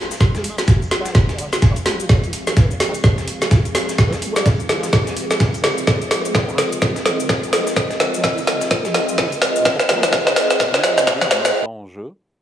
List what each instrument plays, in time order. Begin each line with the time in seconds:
Already playing: analog synth pad C4 F4 G#4 F5
0.11 snare, closed hi-hat, shaker
0.21 kick, snare, closed hi-hat, shaker
0.35 snare, closed hi-hat, shaker
0.44 closed hi-hat, open hi-hat
0.58 snare, closed hi-hat, shaker
0.68 kick, snare, closed hi-hat, shaker
0.82 shaker
0.91 snare, closed hi-hat, open hi-hat
1.05 snare, closed hi-hat, shaker
1.15 kick, snare, closed hi-hat, shaker
1.29 snare, closed hi-hat, shaker
1.38 closed hi-hat, open hi-hat
1.53 snare, shaker
1.62 kick, snare, closed hi-hat, shaker
1.76 closed hi-hat, shaker
1.86 snare, closed hi-hat, open hi-hat
2.00 closed hi-hat, shaker
2.09 kick, snare, closed hi-hat, shaker
2.24 closed hi-hat, shaker
2.33 closed hi-hat, open hi-hat
2.47 snare, closed hi-hat, shaker
2.57 kick, snare, closed hi-hat, shaker
2.71 shaker
2.80 snare, closed hi-hat, open hi-hat
2.94 closed hi-hat, shaker
3.04 kick, snare, closed hi-hat, shaker
3.18 snare, closed hi-hat, shaker
3.28 closed hi-hat, open hi-hat
3.42 snare, shaker
3.51 kick, snare, closed hi-hat, shaker
3.65 closed hi-hat, shaker
3.75 snare, closed hi-hat, open hi-hat
3.89 snare, closed hi-hat, shaker
3.98 kick, snare, closed hi-hat, shaker
4.13 snare, closed hi-hat, shaker
4.22 closed hi-hat, open hi-hat
4.36 snare, closed hi-hat, shaker
4.46 kick, snare, closed hi-hat, shaker
4.60 shaker
4.69 snare, closed hi-hat, open hi-hat
4.83 snare, closed hi-hat, shaker
4.93 kick, snare, closed hi-hat, shaker
5.07 snare, closed hi-hat, shaker
5.17 closed hi-hat, open hi-hat
5.31 snare, shaker
5.40 kick, snare, closed hi-hat, shaker
5.54 closed hi-hat, shaker
5.64 snare, closed hi-hat, open hi-hat
5.78 closed hi-hat, shaker
5.87 analog synth pad D#5, kick, snare, closed hi-hat, shaker
6.02 closed hi-hat, shaker
6.11 snare, closed hi-hat, open hi-hat
6.25 closed hi-hat, shaker
6.35 kick, snare, closed hi-hat, shaker
6.49 shaker
6.58 snare, closed hi-hat, open hi-hat
6.72 closed hi-hat, shaker
6.82 kick, snare, closed hi-hat, shaker
6.96 snare, closed hi-hat, shaker
7.06 snare, closed hi-hat, open hi-hat
7.20 shaker
7.29 kick, snare, closed hi-hat, shaker
7.43 closed hi-hat, shaker
7.53 snare, closed hi-hat, open hi-hat
7.67 snare, closed hi-hat, shaker
7.76 kick, snare, closed hi-hat, shaker
7.91 snare, closed hi-hat, shaker
8.00 snare, closed hi-hat, open hi-hat
8.14 closed hi-hat, shaker
8.24 kick, snare, closed hi-hat, shaker
8.38 shaker
8.47 snare, closed hi-hat, open hi-hat
8.61 snare, closed hi-hat, shaker
8.71 kick, snare, closed hi-hat, shaker
8.85 snare, closed hi-hat, shaker
8.94 snare, closed hi-hat, open hi-hat
9.09 shaker
9.18 kick, snare, closed hi-hat, shaker
9.32 closed hi-hat, shaker
9.42 snare, closed hi-hat, open hi-hat
9.56 closed hi-hat, shaker
9.65 kick, snare, closed hi-hat, shaker
9.80 snare, closed hi-hat, shaker
9.89 snare, closed hi-hat, open hi-hat
10.03 snare, closed hi-hat, shaker
10.13 kick, snare, closed hi-hat, shaker
10.27 snare, shaker
10.36 snare, closed hi-hat, open hi-hat
10.51 snare, closed hi-hat, shaker
10.60 kick, snare, closed hi-hat, shaker
10.74 snare, closed hi-hat, shaker
10.84 snare, closed hi-hat, open hi-hat
10.98 snare, shaker
11.07 kick, snare, closed hi-hat, shaker
11.21 snare, closed hi-hat, shaker
11.31 snare, closed hi-hat, open hi-hat
11.45 snare, closed hi-hat, shaker